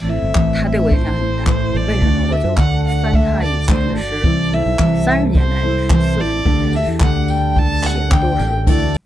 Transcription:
Already playing: fretless electric bass A1, violin D5
0.06 steel-string acoustic guitar A3 C4 E4 A4, violin E5
0.22 fretless electric bass G1
0.34 fretless electric bass A1, steel-string acoustic guitar A2 E3 A3 C4 E4 A4, kick, clap
0.65 violin E5
0.90 steel-string acoustic guitar A3 C4 E4 A4, violin C5, kick
1.17 steel-string acoustic guitar A3 C4 E4 A4
1.45 steel-string acoustic guitar A2 E3 A3 C4 E4 A4, kick, clap
1.49 violin C5
1.72 fretless electric bass A1, steel-string acoustic guitar A3 C4 E4 A4
1.77 violin D5
2.01 fretless electric bass D2, steel-string acoustic guitar D3 A3 D4 F#4 A4, kick
2.29 steel-string acoustic guitar D4 F#4 A4, violin E5
2.44 fretless electric bass F#2
2.56 fretless electric bass D2, steel-string acoustic guitar D3 A3 D4 F#4 A4, violin F#5, kick, clap
2.88 violin F#5
3.11 steel-string acoustic guitar A3 D4 F#4 A4, violin E5, kick
3.40 steel-string acoustic guitar D4 F#4 A4, violin D5
3.68 steel-string acoustic guitar D3 A3 D4 F#4 A4, violin C5, kick, clap
3.95 fretless electric bass G1, steel-string acoustic guitar D4 F#4 A4, violin D5
4.23 fretless electric bass C2, steel-string acoustic guitar C3 E3 G3 C4 E4 A4, kick
4.50 steel-string acoustic guitar G3 C4 E4 A4
4.54 violin E5
4.66 fretless electric bass B1
4.78 fretless electric bass C2, steel-string acoustic guitar C3 E3 G3 C4 E4 A4, kick, clap
5.10 violin E5
5.34 steel-string acoustic guitar G3 C4 E4 A4, kick
5.38 violin C5
5.62 steel-string acoustic guitar G3 C4 E4 A4
5.90 steel-string acoustic guitar C3 E3 G3 C4 E4 A4, violin C5, kick, clap
6.17 fretless electric bass A1, steel-string acoustic guitar G3 C4 E4 A4, violin D5
6.45 fretless electric bass D2, steel-string acoustic guitar D3 G3 D4 G4 A4, kick
6.73 steel-string acoustic guitar D4 G4 A4, violin E5, tambourine
6.87 fretless electric bass E2
7.00 fretless electric bass D2, steel-string acoustic guitar D3 G3 D4 G4 A4, violin F#5, kick, clap
7.28 violin G5, tambourine
7.56 steel-string acoustic guitar G3 D4 G4 A4, violin A5, kick
7.83 steel-string acoustic guitar D4 G4 A4, violin F#5, clap, tambourine
8.12 steel-string acoustic guitar D3 G3 D4 G4 A4, violin G5, kick, clap
8.39 fretless electric bass A1, steel-string acoustic guitar D4 G4 A4, tambourine
8.67 fretless electric bass D2, steel-string acoustic guitar D3 A3 E4 F#4 A4, violin D5, kick, crash

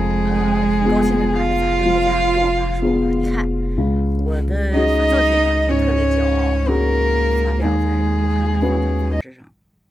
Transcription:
Already playing: sub bass F1, grand piano F2, cello G#3, violin G#4
0.85 grand piano B3 F4 G#4
1.36 cello F4, violin F5
1.85 grand piano F3
2.82 grand piano B3 F4 G#4
3.77 sub bass C#2, grand piano C#2
4.73 grand piano C#4 F#4 G#4, cello D#4, violin D#5
5.69 grand piano G#2, cello C#4, violin C#5
6.66 cello A#3, grand piano C#4 F#4 G#4, violin A#4
7.63 sub bass D#2, grand piano D#2, cello G#3, violin G#4
8.62 grand piano C#4 F#4 B4
9.11 cello D#4, violin D#5

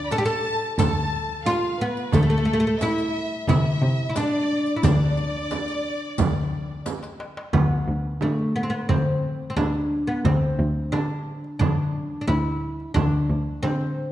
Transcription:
Already playing: cello D2, oud D4
0.07 violin section A5 B5
0.11 oud A4, riq, darbuka tek, frame drum
0.18 oud G4
0.24 oud A4, violin section A5, riq
0.29 darbuka ka
0.78 cello D2, oud A4, violin section A5, riq, frame drum, darbuka dum
1.46 oud F4, violin section F5, riq, darbuka tek, frame drum
1.63 darbuka ka
1.80 oud B3, violin section B4
1.97 riq, darbuka ka
2.12 cello D2, oud A3, violin section A4, riq, frame drum, darbuka dum
2.23 oud A3
2.30 oud A3
2.38 oud A3
2.45 oud A3
2.53 oud A3
2.60 oud A3
2.67 oud A3
2.80 oud E4, violin section E5, riq, darbuka tek, frame drum
2.97 riq, darbuka ka
3.47 cello C3, oud E4, violin section E5, riq, darbuka dum, frame drum
3.82 cello C3
4.09 oud E4
4.15 oud D4, violin section D5, riq, darbuka tek, frame drum
4.33 darbuka ka
4.66 riq, darbuka ka
4.76 oud E4
4.83 cello D2, oud D4, violin section D5, riq, frame drum, darbuka dum
5.17 riq, darbuka ka
5.51 riq, darbuka tek, frame drum
5.68 riq, darbuka ka
6.02 darbuka ka
6.18 cello D2, riq, frame drum, darbuka dum
6.54 darbuka ka
6.86 riq, darbuka tek, frame drum
7.03 riq, darbuka ka
7.20 darbuka tek
7.37 darbuka ka
7.53 cello D2, oud B3, frame drum, darbuka dum
7.88 cello D2, darbuka ka
8.21 cello D3, oud A3, darbuka tek, frame drum
8.39 darbuka ka
8.56 oud B3
8.63 oud C4
8.70 oud B3, darbuka ka
8.89 oud C4, frame drum, darbuka dum
9.50 oud C4
9.56 cello D2, oud D4, darbuka tek, frame drum
9.75 darbuka ka
10.07 oud B3, darbuka ka
10.25 cello D2, oud C4, frame drum, darbuka dum
10.59 cello D2, darbuka ka
10.92 cello D3, oud D4, darbuka tek, frame drum
11.10 darbuka ka
11.44 darbuka ka
11.59 oud D4, frame drum, darbuka dum
12.21 oud D4
12.28 cello D2, oud E4, darbuka tek, frame drum
12.46 darbuka ka
12.80 darbuka ka
12.94 cello D2, oud D4, frame drum, darbuka dum
13.30 cello D2, darbuka ka
13.63 cello D3, oud C4, darbuka tek, frame drum
13.81 darbuka ka

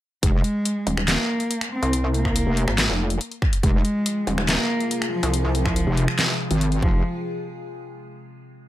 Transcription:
0.23 wobble bass F1, cello G#3, kick, closed hi-hat
0.44 closed hi-hat
0.65 closed hi-hat
0.87 wobble bass D#1, closed hi-hat
0.97 finger snap
1.08 cello A#3, snare, clap, closed hi-hat
1.40 closed hi-hat
1.51 closed hi-hat
1.61 finger snap, closed hi-hat
1.72 cello C4
1.83 wobble bass C2, closed hi-hat
1.93 closed hi-hat
2.14 cello A#3, closed hi-hat
2.25 finger snap, kick
2.36 closed hi-hat
2.46 wobble bass F1
2.57 closed hi-hat
2.68 wobble bass G#1, finger snap
2.78 snare, clap, closed hi-hat
2.89 wobble bass F1
3.10 closed hi-hat
3.21 closed hi-hat
3.32 closed hi-hat
3.42 finger snap, kick
3.53 closed hi-hat
3.63 wobble bass F1, ambient pad C3 F3 G#3 F4 G#4, cello G#3, kick, closed hi-hat
3.85 closed hi-hat
4.06 closed hi-hat
4.27 wobble bass D#1, closed hi-hat
4.38 finger snap
4.48 cello A#3, snare, clap, closed hi-hat
4.80 closed hi-hat
4.91 closed hi-hat
5.02 finger snap, closed hi-hat
5.12 cello F3
5.23 wobble bass C2, closed hi-hat
5.34 closed hi-hat
5.55 cello F3, closed hi-hat
5.66 finger snap, kick
5.76 closed hi-hat
5.87 wobble bass F1
5.97 closed hi-hat
6.08 finger snap
6.19 snare, clap, closed hi-hat
6.51 wobble bass G#1, closed hi-hat
6.61 closed hi-hat
6.72 closed hi-hat
6.82 wobble bass F1, cello F3, kick

